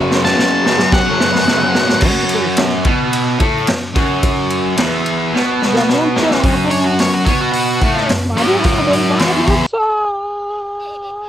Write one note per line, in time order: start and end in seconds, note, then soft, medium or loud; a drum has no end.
0.00 0.36 F#2 loud
0.00 0.26 C#3 loud
0.00 0.21 F#3 loud
0.11 snare medium
0.23 0.40 F#3 medium
0.23 0.91 A5 loud
0.23 snare medium
0.27 0.38 C#3 medium
0.37 0.64 F#2 medium
0.37 0.67 C#3 loud
0.37 snare medium
0.41 0.69 F#3 loud
0.65 1.06 F#2 medium
0.65 0.79 C#3 medium
0.65 snare medium
0.70 0.79 F#3 medium
0.79 muted distorted electric guitar stroke medium
0.79 snare medium
0.92 2.00 F#5 loud
0.92 kick loud
0.92 snare medium
1.05 1.22 F#3 medium
1.10 1.19 C#3 medium
1.18 1.45 F#2 medium
1.18 1.33 C#3 medium
1.18 snare loud
1.23 1.32 F#3 medium
1.34 muted distorted electric guitar stroke medium
1.34 snare medium
1.46 1.72 F#2 loud
1.46 1.64 C#3 medium
1.46 snare loud
1.51 1.58 F#3 medium
1.59 1.77 F#3 medium
1.65 1.75 C#3 medium
1.74 2.00 F#2 medium
1.74 2.01 C#3 medium
1.74 snare loud
1.78 2.02 F#3 medium
1.89 snare medium
2.01 2.84 F#2 medium
2.01 2.85 F#3 medium
2.01 kick loud
2.01 crash loud
2.29 ride medium
2.57 snare loud
2.57 ride loud
2.84 3.39 B2 loud
2.84 3.39 B3 loud
2.84 kick loud
2.84 ride medium
3.13 ride loud
3.39 3.66 A2 medium
3.39 3.67 A3 loud
3.39 kick loud
3.39 ride medium
3.67 3.90 F#2 medium
3.67 snare loud
3.67 ride medium
3.94 4.77 F#2 medium
3.94 4.77 F#3 loud
3.94 kick loud
3.94 snare soft
3.94 ride medium
4.23 kick loud
4.23 ride loud
4.50 ride medium
4.77 5.32 E2 medium
4.77 5.33 E3 loud
4.77 snare loud
4.77 ride loud
5.06 ride medium
5.32 6.15 B2 medium
5.32 6.16 B3 loud
5.32 snare medium
5.62 snare medium
5.75 snare medium
5.89 snare medium
6.16 6.43 E2 medium
6.16 6.44 E3 medium
6.16 snare medium
6.31 snare medium
6.44 7.26 F#2 medium
6.44 7.27 F#3 medium
6.44 kick loud
6.44 open hi-hat medium
6.71 6.85 C#5 medium
6.71 open hi-hat medium
6.84 6.98 F#4 medium
6.99 7.13 C#5 medium
6.99 snare loud
6.99 open hi-hat medium
7.14 7.27 F#4 medium
7.25 7.81 B2 medium
7.25 7.81 B3 loud
7.25 7.39 C#5 medium
7.25 kick medium
7.25 open hi-hat medium
7.41 7.51 F#4 medium
7.53 8.07 F#4 loud
7.53 open hi-hat medium
7.81 8.08 A2 medium
7.81 8.09 A3 medium
7.81 kick medium
7.81 open hi-hat medium
7.97 snare soft
8.08 8.31 F#2 medium
8.08 snare loud
8.08 open hi-hat medium
8.36 9.19 F#2 medium
8.36 9.20 F#3 loud
8.36 8.65 C#5 medium
8.36 8.64 E5 medium
8.36 open hi-hat medium
8.64 8.91 C#5 medium
8.64 8.91 E5 medium
8.64 kick loud
8.64 open hi-hat medium
8.92 9.18 C#5 medium
8.92 9.19 E5 medium
8.92 open hi-hat medium
9.19 9.66 E2 medium
9.19 9.66 E3 loud
9.19 9.45 A#4 medium
9.19 9.47 C#5 loud
9.19 snare loud
9.19 open hi-hat medium
9.47 9.66 A#4 medium
9.47 9.66 C#5 medium
9.47 kick medium
9.47 open hi-hat medium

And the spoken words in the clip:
Depende do que o povo vai gostar, uai. Vamos pro terceiro. Tá, tá, tá. y a mucha honra. María la del barrio soy.